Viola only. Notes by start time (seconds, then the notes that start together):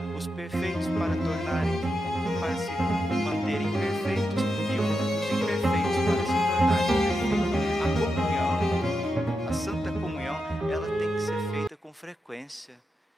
Already playing: G#4
0.53 C4
0.74 F3
0.85 C4
0.96 G#3
1.07 F3
1.18 C4
1.51 C4
1.62 A#3
1.83 C4
2.05 F3
2.15 C4
2.25 G#3
2.35 F3
2.47 C4
2.79 C4
2.90 G#3
3.10 C4
3.32 D#3
3.43 C4
3.53 G#3
3.64 D#3
3.74 C#4
4.05 C#4
4.16 A#3
4.37 C4
4.58 D#3
4.68 C4
4.78 G#3
4.89 D#3
4.99 C4
5.31 C4
5.42 G#3
5.64 C4
5.84 F3
5.96 C4
6.07 G#3
6.18 F3
6.28 C4
6.61 C4
6.70 G#3
6.89 A#3
7.11 F3
7.21 A#3
7.32 G#3
7.43 F3
7.53 C#4
7.85 C#4
7.96 A#3
8.17 C4
8.38 F3
8.49 C4
8.61 G#3
8.72 F3
8.83 C#4
9.17 C#4
9.27 A#3
9.50 C4
9.72 D#3
9.84 C4
9.95 G#3
10.06 D#3
10.17 D#4
10.61 G4
10.83 G#4
11.28 A#4
11.51 G#4